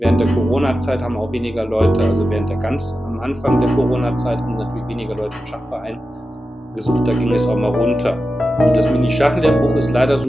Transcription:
<<
  \new Staff \with { instrumentName = "Grand piano" } { \time 2/4 \key b \minor \tempo 4 = 71 r2 | r2 | r2 | r2 |
r8 b'8 d''8. e''16 | dis''4 cis''4 | }
  \new Staff \with { instrumentName = "Grand piano" } { \time 2/4 \key b \minor <fis,, b d' fis'>2 | <fis,, ais e' fis'>2 | <b,, b d' fis'>2~ | <b,, b d' fis'>2 |
<b,, b d' fis'>2 | <b,, ais e'>4 <b,, ais e'>4 | }
>>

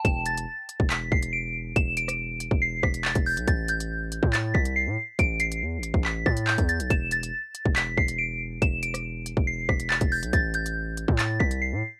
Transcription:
<<
  \new Staff \with { instrumentName = "Synth bell" } { \time 4/4 \key e \minor \tempo 4 = 140 e''''8 a'''4. b'''8 c''''8 d''''8 r8 | e''''8 d''''4. c''''8 b'''8 a'''8 g'''8 | a'''8 g'''4. a'''8 b'''8 c''''8 r8 | d''''8 c''''4. b'''8 a'''8 g'''8 a'''8 |
e''''8 a'''4. b'''8 c''''8 d''''8 r8 | e''''8 d''''4. c''''8 b'''8 a'''8 g'''8 | a'''8 g'''4. a'''8 b'''8 c''''8 r8 | }
  \new Staff \with { instrumentName = "808-style bass" } { \clef bass \time 4/4 \key e \minor e,,4 r8. e,,8. e,,4. | e,,4.~ e,,16 e,,8. e,,8. e,,8 b,,16 | a,,4.~ a,,16 a,8. c,8. a,16 r8 | a,,4 e,16. a,,16. a,,8. a,8. e,8 b,,16 |
e,,4 r8. e,,8. e,,4. | e,,4.~ e,,16 e,,8. e,,8. e,,8 b,,16 | a,,4.~ a,,16 a,8. c,8. a,16 r8 | }
  \new DrumStaff \with { instrumentName = "Drums" } \drummode { \time 4/4 <hh bd>8 hh16 hh16 r8 hh16 bd16 <hc hh>8 bd16 hh16 r4 | <hh bd>8 hh16 <hh ss>16 r8 hh16 bd16 r8 <bd ss>16 hh16 hc16 <hh bd>16 hho16 hh16 | <hh bd>8 hh16 hh16 r8 hh16 bd16 <hc hh>8 bd16 hh16 r4 | <hh bd>8 hh16 hh16 r8 hh16 bd16 hc8 <bd ss>16 hh16 hc16 <hh bd>16 hh16 hh16 |
<hh bd>8 hh16 hh16 r8 hh16 bd16 <hc hh>8 bd16 hh16 r4 | <hh bd>8 hh16 <hh ss>16 r8 hh16 bd16 r8 <bd ss>16 hh16 hc16 <hh bd>16 hho16 hh16 | <hh bd>8 hh16 hh16 r8 hh16 bd16 <hc hh>8 bd16 hh16 r4 | }
>>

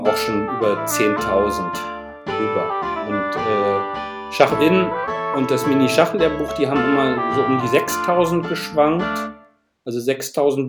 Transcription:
<<
  \new Staff \with { instrumentName = "Cavaquinho" } { \time 2/4 \key d \dorian \tempo 4 = 107 <d' a' d'' f''>4 <d' a' d'' f''>4 | <d' a' d'' f''>4 <d' a' d'' f''>4 | <d' g' b' d''>4 <d' g' b' d''>4 | <d' g' b' d''>4 <d' g' b' d''>4 |
<e' a' cis'' e''>4 <e' a' cis'' e''>8 <a' cis'' e''>8 | <e' a' cis'' e''>4 <e' a' cis'' e''>8 <a' cis'' e''>8 | <d' a' d'' f''>4 <d' a' d'' f''>8 <a' d'' f''>8 | <d' a' d'' f''>4 <d' a' d'' f''>4 |
<d' a' d'' f''>8 r4. | }
  \new Staff \with { instrumentName = "Cor anglais" } { \time 2/4 \key d \dorian a'8. g'16 f'16 e'16 d'8 | f'4. r8 | a'8. g'16 f'16 e'16 d'8 | g'4. r8 |
a'8. b'16 cis''8 a'8~ | a'4 r4 | a'8. g'8. f'8 | f'4 r4 |
d'8 r4. | }
  \new Staff \with { instrumentName = "Trumpet" } { \time 2/4 \key d \dorian r2 | r2 | r2 | d'4. r8 |
e'8. g'16 a'8 e'8~ | e'4 r4 | f'8. e'8. d'8 | d'4 r4 |
a8 r4. | }
  \new Staff \with { instrumentName = "Upright bass" } { \clef bass \time 2/4 \key d \dorian d,4 a,,4 | d,4 d,4 | g,,4 d,4 | g,,4 d,4 |
a,,4 e,4 | a,,4 cis,4 | d,4 a,,4 | d,8 b,,8 c,8 d,8 |
d,8 r4. | }
>>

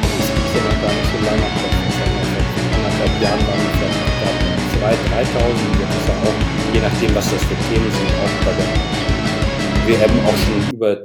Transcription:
<<
  \new Staff \with { instrumentName = "Lead electric guitar" } { \time 4/4 \key a \lydian \tempo 4 = 179 r8 cis''8 cis''8 e''8 e''8 dis''8 e''4 | fis''8 fis''2 r4. | e''4 fis''8 gis''8 fis''8 e''4 dis''8~ | dis''4. r2 r8 |
r1 | r2. r8 b'8 | cis''8 e''4. fis''8. e''8. e''8 | cis''8 e''8 e''8 cis''4. r4 | }
  \new Staff \with { instrumentName = "Distorted electric guitar" } { \clef bass \time 4/4 \key a \lydian <a, e a>2~ <a, e a>8 <a, e a>8 <a, e a>4 | <b, fis b>2~ <b, fis b>8 <b, fis b>8 <b, fis b>4 | <a, e a>2~ <a, e a>8 <a, e a>8 <a, e a>4 | <b, fis b>2~ <b, fis b>8 <b, fis b>8 <b, fis b>4 |
<a, e a>2~ <a, e a>8 <a, e a>8 <a, e a>4 | <b, fis b>2~ <b, fis b>8 <b, fis b>8 <b, fis b>4 | <a, e a>2~ <a, e a>8 <a, e a>8 <a, e a>4 | <cis, gis, cis>2~ <cis, gis, cis>8 <cis, gis, cis>8 <cis, gis, cis>4 | }
  \new Staff \with { instrumentName = "Overdriven electric guitar" } { \clef bass \time 4/4 \key a \lydian <a, e a>4. <a, e a>4. <a, e a>4 | <b, fis b>4. <b, fis b>4. <b, fis b>4 | <a, e a>4. <a, e a>4. <a, e a>4 | <b, fis b>4. <b, fis b>4. <b, fis b>4 |
<a, e a>4. <a, e a>4. <a, e a>4 | <b, fis b>4. <b, fis b>4. <b, fis b>4 | <a, e a>4. <a, e a>4. <a, e a>4 | <cis, gis, cis>4. <cis, gis, cis>4. <cis, gis, cis>4 | }
  \new Staff \with { instrumentName = "Overdriven electric guitar" } { \clef bass \time 4/4 \key a \lydian <a, e a>2.~ <a, e a>8 <a, e a>8 | <b, fis b>2.~ <b, fis b>8 <b, fis b>8 | <a, e a>2.~ <a, e a>8 <a, e a>8 | <b, fis b>2.~ <b, fis b>8 <b, fis b>8 |
<a, e a>2.~ <a, e a>8 <a, e a>8 | <b, fis b>2.~ <b, fis b>8 <b, fis b>8 | <a, e a>2.~ <a, e a>8 <a, e a>8 | <cis, gis, cis>2.~ <cis, gis, cis>8 <cis, gis, cis>8 | }
  \new Staff \with { instrumentName = "Picked electric bass" } { \clef bass \time 4/4 \key a \lydian a,,8 a,,8 e,8 a,,8 a,,8 a,,8 a,,8 a,,8 | b,,8 b,,8 fis,8 b,,8 b,,8 b,,8 b,,8 b,,8 | a,,8 a,,8 e,8 a,,8 a,,8 a,,8 a,,8 a,,8 | b,,8 b,,8 fis,8 b,,8 b,,8 b,,8 b,,8 b,,8 |
a,,8 a,,8 e,8 a,,8 a,,8 a,,8 a,,8 a,,8 | b,,8 b,,8 fis,8 b,,8 b,,8 b,,8 b,,8 b,,8 | a,,8 a,,8 e,8 a,,8 a,,8 a,,8 a,,8 a,,8 | cis,,8 cis,,8 gis,,8 cis,,8 cis,,8 cis,,8 cis,,8 cis,,8 | }
  \new DrumStaff \with { instrumentName = "Drums" } \drummode { \time 4/4 <cymc bd>8 sn8 <cymc bd>8 sn8 <cymc bd>8 sn8 <cymc bd>8 sn8 | <cymc bd>8 sn8 <cymc bd>8 sn8 <cymc bd>8 sn8 <cymc bd>8 sn8 | <cymc bd>8 sn8 <cymc bd>8 sn8 <cymc bd>8 sn8 <cymc bd>8 sn8 | <cymc bd>8 sn8 <cymc bd>8 sn8 <cymc bd>8 sn8 <cymc bd>8 sn8 |
<cymc bd>8 sn8 <cymc bd>8 sn8 <cymc bd>8 sn8 <cymc bd>8 sn8 | <cymc bd>8 sn8 <cymc bd>8 sn8 <cymc bd>8 sn8 <cymc bd>8 sn8 | <cymc bd>8 sn8 <cymc bd>8 sn8 <cymc bd>8 sn8 <cymc bd>8 sn8 | <cymc bd>8 sn8 <cymc bd>8 sn8 <cymc bd>8 sn8 <bd sn>8 sn8 | }
>>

